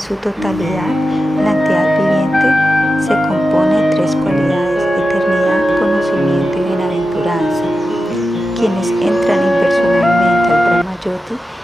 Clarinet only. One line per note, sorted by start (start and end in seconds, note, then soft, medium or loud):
1.36 2.28 D#5 medium
2.34 3.02 G5 medium
3.08 3.29 F5 medium
3.31 4.22 D#5 medium
4.28 7.11 C#5 medium
9.06 10.04 C#5 medium
10.03 10.49 F5 medium
10.50 10.82 F5 medium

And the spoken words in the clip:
su totalidad, la entidad viviente se compone de tres cualidades, eternidad, conocimiento y bienaventuranza quienes entran impersonalmente al Brahmayoti